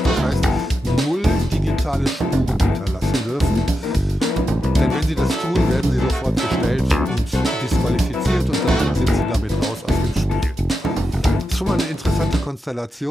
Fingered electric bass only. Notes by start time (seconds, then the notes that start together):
0.17 D2
0.32 F#1
0.43 G1
0.85 F1
1.24 F1
1.52 G1
1.93 F1
2.33 F1
2.48 F1
2.60 G1
3.02 G1
3.41 F1
3.95 G1
4.49 A1
4.64 C2
4.75 D2
5.18 C2
5.56 A1
5.84 C2
6.26 A1
6.64 A1
6.79 C2
6.91 D2
7.33 C2
7.72 A1
8.26 C2
8.80 D2
8.96 F#1
9.08 G1
9.50 G1
9.89 F1
10.16 G1
10.59 F1
10.98 F1
11.13 F1
11.25 G1
11.67 A1
12.05 G1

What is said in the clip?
Das heißt, null digitale Spuren hinterlassen dürfen. Denn wenn sie das tun, werden sie sofort gestellt und disqualifiziert und dann sind sie damit raus aus dem Spiel. Das ist schon mal eine interessante Konstellation.